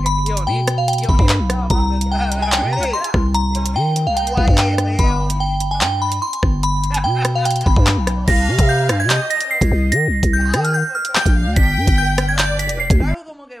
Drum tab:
CC |--------------------------------|--------------------------------|--------------------------------|--------------------------------|
HH |x---x-x-----x---xxxx----x---x---|x-----x-----x---x-----x---x-----|x---x-x-----x---x-x-----x---x---|x-----x-----x---x-----x---x-----|
CP |------------------------x-------|----------------x---------------|------------------------x-------|----------------x---------------|
SD |------------r---------------r---|----------------------------r---|----------------------------r---|----------------------------r---|
BD |--------------------o-o---------|o---------------------------o---|--------------------o-o---------|o---------------------------o---|

CC |--------------------------------|x-------------------------------|--------------------------------|--------------------------------|
HH |x---x-x-----x---xxxx----x---x---|x-----x-----x---x---x-x---x-----|x-----x-----x-x-------x---x-----|x-----x-----x---x---x-x---x-----|
CP |------------------------x-------|----------------x---------------|------------------------x-------|----------------x---------------|
SD |------------r---------------r---|------------r-------------------|------------r-------------------|------------r-------------------|
BD |--------------------o-o---------|o-----o-------------------o-----|------o-------------------o-----|o-----o-------------------o-----|